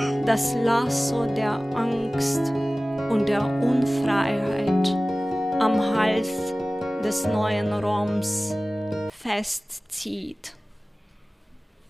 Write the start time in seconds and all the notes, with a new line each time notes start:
Already playing: C#3 B3 F#4
0.02 G#4
0.23 F#4
0.44 B3
0.65 G#4
0.86 C#3
1.08 F#4
1.29 G#4
1.50 F#4
1.71 B3
1.92 G#4
2.13 C#3
2.34 E4
2.55 G#4
2.77 E4
2.98 C#4
3.19 G#4
3.40 C#3
3.62 E4
3.82 G#4
4.03 E4
4.24 C#4
4.46 G#4
4.67 F#3
4.88 F#4
5.09 A#4
5.31 F#4
5.52 C#4
5.74 A#4
5.95 F#3
6.17 F#4
6.38 A#4
6.60 F#4
6.81 C#4
7.03 A#4
7.24 G#2
7.66 D#4
8.07 A#4
8.50 D#4
8.92 A#4